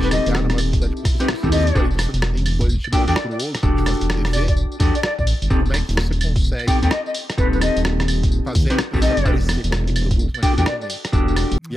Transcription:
Already playing: D#1 C4 D#4 G4 A4
0.03 B4, closed hi-hat, tambourine
0.11 D#5, cross-stick, open hi-hat, tambourine, claves
0.26 D#1, closed hi-hat, tambourine
0.35 cross-stick, tambourine
0.50 cross-stick, closed hi-hat, tambourine
0.58 open hi-hat, tambourine, claves
0.73 kick, closed hi-hat, tambourine
0.81 tambourine, swell
0.97 tambourine
1.05 kick, cross-stick, open hi-hat, tambourine
1.20 C4 D#4 G4 B4, closed hi-hat, tambourine
1.28 cross-stick, tambourine
1.43 D#2 C4 D#4 G4 A4, kick, tambourine
1.52 C4 D#4 G4 A4 D#5, open hi-hat, tambourine
1.67 closed hi-hat, tambourine
1.75 E1 D4 F#4 G4 A4, kick, tambourine
1.91 tambourine
1.99 cross-stick, open hi-hat, tambourine, claves
2.14 E1, closed hi-hat, tambourine
2.22 cross-stick, tambourine
2.37 closed hi-hat, tambourine
2.46 open hi-hat, tambourine, claves
2.61 kick, closed hi-hat, tambourine
2.69 tambourine
2.84 tambourine, claves
2.92 D4 F#4 G4 A4 G5, kick, open hi-hat, tambourine
3.07 E2 D4 F#4 G4 A4 G5, closed hi-hat, tambourine
3.16 D5, cross-stick, tambourine
3.31 D5, tambourine
3.39 open hi-hat, tambourine
3.55 cross-stick, closed hi-hat, tambourine
3.63 E1 D4 F#4 G4 A4, kick, tambourine
3.78 tambourine
3.86 cross-stick, open hi-hat, tambourine, claves
4.01 E1, closed hi-hat, tambourine
4.10 cross-stick, tambourine
4.25 cross-stick, closed hi-hat, tambourine
4.33 D5, open hi-hat, tambourine, claves
4.48 D5, kick, closed hi-hat, tambourine
4.57 tambourine
4.72 tambourine
4.80 E2 D4 F#4 G4 A4, kick, open hi-hat, tambourine
4.95 D5, closed hi-hat, tambourine
5.03 D5, cross-stick, tambourine
5.18 A1 D5, kick, tambourine
5.27 open hi-hat, tambourine
5.42 G1, closed hi-hat, tambourine
5.50 D#1 C4 D#4 G4 A4, kick, tambourine
5.66 tambourine
5.74 cross-stick, open hi-hat, tambourine, claves
5.89 D#1, closed hi-hat, tambourine
5.97 cross-stick, tambourine
6.13 closed hi-hat, tambourine
6.21 open hi-hat, tambourine, claves
6.36 kick, closed hi-hat, tambourine
6.44 tambourine
6.59 tambourine, claves
6.67 C4 D#4 G4 A4 G5, kick, open hi-hat, tambourine
6.82 D#2 C4 D#4 G4 A4 G5, closed hi-hat, tambourine
6.91 D#5, cross-stick, tambourine
7.06 D#5, tambourine
7.14 open hi-hat, tambourine
7.30 cross-stick, closed hi-hat, tambourine
7.37 D#1 C4 D#4 G4 A4 B4, kick, tambourine
7.53 B4, tambourine
7.61 D#5, cross-stick, open hi-hat, tambourine, claves
7.76 D#1, closed hi-hat, tambourine
7.85 cross-stick, tambourine
8.00 cross-stick, closed hi-hat, tambourine
8.08 open hi-hat, tambourine, claves
8.23 kick, closed hi-hat, tambourine
8.32 tambourine
8.47 tambourine
8.55 D#2, kick, open hi-hat, tambourine
8.70 C4 D#4 G4 B4, closed hi-hat, tambourine
8.79 cross-stick, tambourine
8.93 A1 C4 D#4 G4 A4, kick, tambourine
9.02 C4 D#4 G4 A4 D#5, open hi-hat, tambourine
9.17 F#1, closed hi-hat, tambourine
9.25 E1 D4 F#4 G4 A4, kick, tambourine
9.41 tambourine
9.49 cross-stick, open hi-hat, tambourine, claves
9.64 E1, closed hi-hat, tambourine
9.72 cross-stick, tambourine
9.88 closed hi-hat, tambourine
9.96 open hi-hat, tambourine, claves
10.11 kick, closed hi-hat, tambourine
10.19 tambourine
10.34 tambourine, claves
10.42 D4 F#4 G4 A4 G5, kick, open hi-hat, tambourine
10.57 E2 D4 F#4 G4 A4 G5, closed hi-hat, tambourine
10.66 D5, cross-stick, tambourine
10.81 D5, tambourine
10.90 open hi-hat, tambourine
11.05 cross-stick, closed hi-hat, tambourine
11.12 E1 D4 F#4 G4 A4, kick, tambourine
11.28 tambourine
11.36 cross-stick, open hi-hat, tambourine, claves
11.51 E1, closed hi-hat, tambourine

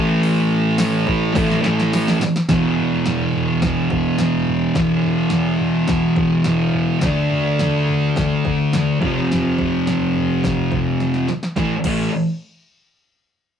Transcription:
Already playing: A2 E3 A3
0.23 open hi-hat
0.78 snare, open hi-hat
1.07 kick
1.34 A2 E3 A3, kick, snare, open hi-hat
1.51 snare
1.62 E3 A3, snare
1.67 A2
1.80 snare
1.93 snare, open hi-hat
2.08 snare
2.21 snare
2.36 snare
2.49 E2 B2, kick, snare, floor tom
2.54 E3
2.78 floor tom
3.05 snare, floor tom
3.33 floor tom
3.62 kick, snare, floor tom
3.90 kick, floor tom
4.18 snare, floor tom
4.47 floor tom
4.75 E2 B2, kick, snare, floor tom
4.80 E3
5.03 floor tom
5.30 snare, floor tom
5.59 floor tom
5.87 kick, snare, floor tom
6.16 kick, floor tom
6.44 snare, floor tom
6.72 floor tom
7.01 D3 A3, kick, snare, floor tom
7.06 D4
7.30 floor tom
7.59 snare, floor tom
7.88 floor tom
8.16 kick, snare, floor tom
8.45 kick, floor tom
8.73 snare, floor tom
9.00 F2 C3, kick, floor tom
9.06 F3
9.32 snare, floor tom
9.59 kick, floor tom
9.87 snare, floor tom
10.15 floor tom
10.44 kick, snare, floor tom
10.72 kick, floor tom
11.00 snare
11.14 snare
11.28 snare
11.43 snare
11.56 A2 E3 A3, kick, snare
11.84 A2 E3 A3, kick, crash

